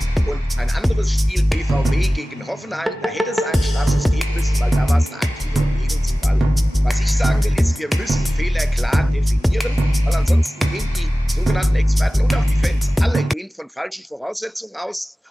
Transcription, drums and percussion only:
0.01 shaker soft
0.17 kick loud
0.17 shaker soft
0.50 shaker medium
0.69 shaker soft
0.84 kick loud
0.84 shaker soft
1.18 shaker medium
1.36 shaker soft
1.52 finger snap medium
1.52 kick loud
1.52 shaker soft
1.70 low conga medium
1.85 low conga medium
1.85 shaker medium
2.03 shaker soft
2.86 cross-stick medium
3.04 cross-stick medium
3.20 cross-stick medium
3.38 cross-stick medium
3.54 kick loud
3.54 open hi-hat medium
3.54 crash loud
3.54 shaker soft
3.87 low conga medium
3.87 shaker medium
4.05 kick loud
4.05 shaker soft
4.21 finger snap medium
4.21 open hi-hat medium
4.21 shaker soft
4.39 open hi-hat soft
4.55 shaker medium
4.72 open hi-hat soft
4.72 low conga medium
4.72 shaker soft
4.88 open hi-hat medium
4.88 shaker soft
5.06 open hi-hat soft
5.22 finger snap medium
5.22 kick loud
5.22 shaker medium
5.40 open hi-hat soft
5.40 shaker soft
5.56 open hi-hat medium
5.56 low conga medium
5.56 shaker soft
5.90 shaker medium
6.07 shaker soft
6.23 open hi-hat medium
6.23 shaker soft
6.41 low conga medium
6.57 shaker medium
6.75 shaker soft
6.91 finger snap medium
6.91 open hi-hat medium
6.91 shaker soft
7.08 open hi-hat soft
7.24 low conga medium
7.24 shaker medium
7.42 open hi-hat soft
7.42 shaker soft
7.58 kick loud
7.58 open hi-hat medium
7.58 shaker soft
7.76 open hi-hat soft
7.92 finger snap medium
7.92 kick loud
7.92 shaker medium
8.10 open hi-hat soft
8.10 low conga medium
8.10 shaker soft
8.25 open hi-hat medium
8.25 shaker soft
8.60 shaker medium
8.77 shaker soft
8.93 kick loud
8.93 open hi-hat medium
8.93 low conga medium
8.93 shaker soft
9.27 shaker medium
9.44 kick loud
9.44 shaker soft
9.61 finger snap medium
9.61 open hi-hat medium
9.61 shaker soft
9.78 open hi-hat soft
9.78 low conga medium
9.94 shaker medium
10.12 open hi-hat soft
10.12 shaker soft
10.28 open hi-hat medium
10.28 shaker soft
10.45 open hi-hat soft
10.61 finger snap medium
10.61 kick loud
10.61 low conga medium
10.61 shaker medium
10.79 open hi-hat soft
10.79 shaker soft
10.95 open hi-hat medium
10.95 shaker soft
11.29 shaker medium
11.46 low conga medium
11.46 shaker soft
11.63 open hi-hat medium
11.63 shaker soft
11.97 shaker medium
12.14 shaker soft
12.30 finger snap medium
12.30 open hi-hat medium
12.30 low conga medium
12.30 shaker soft
12.48 open hi-hat soft
12.64 kick medium
12.64 shaker medium
12.81 open hi-hat soft
12.81 shaker soft
12.97 kick loud
12.97 open hi-hat medium
12.97 shaker soft
13.15 open hi-hat soft
13.15 low conga medium

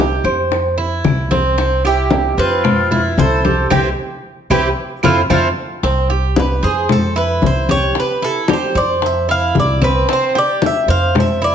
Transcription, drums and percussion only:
0.25 high bongo soft
0.25 high conga soft
0.25 claves medium
0.51 high bongo medium
0.51 high conga soft
0.78 high conga soft
1.04 high bongo soft
1.04 low bongo medium
1.04 high conga medium
1.04 claves medium
1.31 high bongo soft
1.31 high conga medium
1.58 high bongo medium
1.58 high conga soft
1.84 high bongo soft
1.84 high conga soft
1.84 claves medium
2.11 high bongo medium
2.11 high conga loud
2.38 high bongo soft
2.38 high conga soft
2.64 high bongo medium
2.64 high conga soft
2.64 low conga medium
2.64 claves medium
2.91 high conga soft
2.91 low conga medium
3.18 high bongo soft
3.18 low bongo medium
3.18 high conga medium
3.45 high bongo soft
3.45 high conga medium
3.71 low bongo loud
3.71 high conga loud
3.71 claves loud
4.51 low bongo medium
4.51 high conga medium
4.51 claves loud
5.03 low bongo loud
5.03 high conga medium
5.03 claves loud
5.30 low bongo loud
5.30 high conga loud
5.30 claves medium
5.83 high bongo medium
5.83 high conga soft
6.10 high bongo soft
6.10 high conga soft
6.36 high bongo medium
6.36 high conga loud
6.63 high bongo soft
6.63 high conga soft
6.89 high bongo medium
6.89 high conga soft
6.89 low conga medium
7.16 high conga soft
7.42 high bongo soft
7.42 low bongo medium
7.42 high conga medium
7.69 high bongo soft
7.69 high conga medium
7.95 high bongo medium
7.95 high conga soft
8.22 high bongo soft
8.22 high conga soft
8.48 high bongo medium
8.48 high conga loud
8.75 high bongo soft
8.75 high conga soft
9.02 high bongo medium
9.02 high conga soft
9.28 high conga soft
9.55 high bongo soft
9.55 low bongo medium
9.55 high conga medium
9.82 high bongo soft
9.82 high conga medium
10.09 high bongo medium
10.09 high conga soft
10.35 high bongo soft
10.35 high conga soft
10.62 high bongo medium
10.62 high conga loud
10.89 high bongo soft
10.89 high conga soft
11.15 high bongo medium
11.15 high conga soft
11.15 low conga medium
11.42 high conga soft

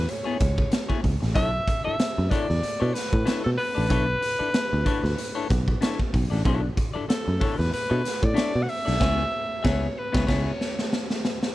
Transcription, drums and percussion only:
0.09 closed hi-hat medium
0.40 kick medium
0.40 snare soft
0.40 closed hi-hat medium
0.58 kick loud
0.72 snare loud
0.72 closed hi-hat medium
0.90 kick medium
1.04 kick medium
1.04 open hi-hat medium
1.22 snare soft
1.36 kick medium
1.36 closed hi-hat medium
1.68 kick medium
1.68 closed hi-hat medium
1.99 snare loud
1.99 closed hi-hat medium
2.31 kick loud
2.31 closed hi-hat medium
2.50 snare soft
2.63 closed hi-hat medium
2.95 snare soft
2.95 closed hi-hat medium
3.13 kick medium
3.27 snare loud
3.27 closed hi-hat medium
3.58 open hi-hat medium
3.90 kick loud
3.90 closed hi-hat medium
4.22 closed hi-hat medium
4.54 snare loud
4.54 closed hi-hat medium
4.86 kick medium
4.86 closed hi-hat medium
5.04 snare soft
5.18 closed hi-hat medium
5.50 kick medium
5.50 snare soft
5.50 closed hi-hat medium
5.68 kick loud
5.82 snare loud
5.82 closed hi-hat loud
5.99 kick medium
6.14 kick medium
6.14 open hi-hat medium
6.32 snare soft
6.45 kick loud
6.45 closed hi-hat medium
6.77 kick medium
6.77 closed hi-hat medium
7.10 snare loud
7.10 closed hi-hat medium
7.41 kick loud
7.41 open hi-hat medium
7.60 snare soft
7.73 closed hi-hat medium
8.05 snare soft
8.05 closed hi-hat medium
8.23 kick medium
8.36 snare loud
8.36 closed hi-hat medium
8.69 open hi-hat medium
8.87 snare soft
9.01 kick loud
9.01 snare loud
9.01 crash medium
9.65 kick loud
9.65 snare loud
10.15 kick loud
10.15 snare loud
10.28 kick loud
10.28 snare loud
10.28 crash medium
10.61 snare medium
10.79 snare medium
10.93 snare loud
11.10 snare medium
11.25 snare medium
11.43 snare medium

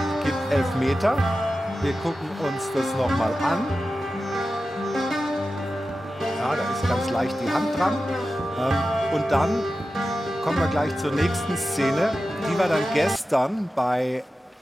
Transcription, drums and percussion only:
0.24 tabla ge soft
0.55 tabla na medium
0.55 tabla ge medium
0.87 tabla ge soft
1.18 tabla na medium
1.18 tabla ge medium
1.81 tabla tin medium
1.81 tabla ge medium
2.44 tabla na medium
3.07 tabla na medium
3.07 tabla ge medium
3.69 tabla tin medium
3.69 tabla ge medium
4.32 tabla na medium
4.95 tabla tin medium
5.58 tabla te medium
5.73 tabla te medium
5.89 tabla ke medium
6.05 tabla te medium
6.21 tabla tin medium
6.52 tabla na medium
6.83 tabla tin medium
6.83 tabla ge medium
7.46 tabla te medium
7.61 tabla te medium
7.77 tabla ke medium
7.92 tabla te medium
8.08 tabla te medium
8.23 tabla te soft
8.39 tabla ke medium
8.55 tabla te medium
8.71 tabla na loud
8.71 tabla ge medium
9.34 tabla tin medium
9.34 tabla ge medium
9.65 tabla na medium
9.80 tabla ke medium
9.95 tabla na medium
10.58 tabla na medium
10.58 tabla ge medium
11.20 tabla tin medium
11.20 tabla ge medium
11.51 tabla na medium
11.83 tabla te medium
11.98 tabla te medium
12.14 tabla ke medium
12.29 tabla te medium
12.44 tabla tin medium
12.76 tabla na medium
13.07 tabla na medium

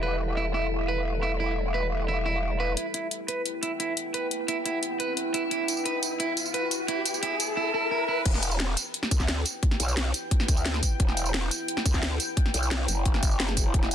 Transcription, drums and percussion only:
2.77 closed hi-hat medium
2.94 closed hi-hat medium
3.11 closed hi-hat medium
3.28 closed hi-hat medium
3.46 closed hi-hat medium
3.63 closed hi-hat loud
3.80 closed hi-hat medium
3.97 closed hi-hat medium
4.14 closed hi-hat medium
4.31 closed hi-hat medium
4.48 closed hi-hat medium
4.66 closed hi-hat medium
4.83 closed hi-hat medium
5.00 closed hi-hat medium
5.17 closed hi-hat medium
5.34 closed hi-hat medium
5.51 closed hi-hat medium
5.68 closed hi-hat medium
5.68 tambourine medium
5.77 tambourine soft
5.86 closed hi-hat medium
6.03 closed hi-hat medium
6.03 tambourine medium
6.20 closed hi-hat medium
6.37 closed hi-hat medium
6.37 tambourine medium
6.46 tambourine soft
6.54 closed hi-hat medium
6.71 closed hi-hat medium
6.71 tambourine medium
6.88 closed hi-hat medium
7.06 closed hi-hat medium
7.06 tambourine medium
7.14 tambourine soft
7.23 closed hi-hat medium
7.40 closed hi-hat medium
7.40 tambourine medium
8.26 kick loud
8.26 closed hi-hat medium
8.26 crash loud
8.34 snare soft
8.43 closed hi-hat medium
8.43 tambourine medium
8.51 tambourine soft
8.60 snare loud
8.60 closed hi-hat medium
8.77 closed hi-hat loud
8.77 tambourine medium
8.94 closed hi-hat medium
9.03 snare soft
9.11 kick loud
9.11 closed hi-hat medium
9.11 tambourine medium
9.20 kick medium
9.20 snare soft
9.20 tambourine soft
9.28 snare loud
9.28 closed hi-hat medium
9.46 closed hi-hat medium
9.46 tambourine medium
9.63 kick loud
9.63 closed hi-hat medium
9.71 snare soft
9.80 closed hi-hat medium
9.80 tambourine medium
9.88 tambourine soft
9.97 snare loud
9.97 closed hi-hat medium
10.14 closed hi-hat loud
10.14 tambourine medium
10.31 kick loud
10.31 closed hi-hat medium
10.40 snare medium
10.48 kick loud
10.48 closed hi-hat medium
10.48 tambourine medium
10.57 tambourine soft
10.66 snare loud
10.66 closed hi-hat medium
10.74 snare medium
10.83 kick medium
10.83 closed hi-hat medium
10.83 tambourine medium
11.00 kick loud
11.00 closed hi-hat medium
11.08 snare soft
11.17 closed hi-hat medium
11.17 tambourine medium
11.26 tambourine soft
11.34 snare loud
11.34 closed hi-hat medium
11.51 closed hi-hat loud
11.51 tambourine medium
11.68 closed hi-hat medium
11.77 snare soft
11.86 kick loud
11.86 closed hi-hat medium
11.86 tambourine medium
11.94 kick medium
11.94 snare soft
11.94 tambourine soft
12.03 snare loud
12.03 closed hi-hat medium
12.20 closed hi-hat medium
12.20 tambourine medium
12.37 kick loud
12.37 closed hi-hat medium
12.46 snare soft
12.54 closed hi-hat medium
12.54 tambourine medium
12.63 tambourine soft
12.71 snare loud
12.71 closed hi-hat medium
12.88 closed hi-hat loud
12.88 tambourine medium
13.06 kick loud
13.06 closed hi-hat medium
13.14 snare soft
13.23 kick loud
13.23 closed hi-hat medium
13.23 tambourine medium
13.31 tambourine soft
13.40 snare loud
13.40 closed hi-hat medium
13.48 snare soft
13.57 kick medium
13.57 closed hi-hat medium
13.57 tambourine medium
13.74 kick loud
13.74 closed hi-hat medium
13.83 snare soft
13.91 closed hi-hat medium
13.91 tambourine medium

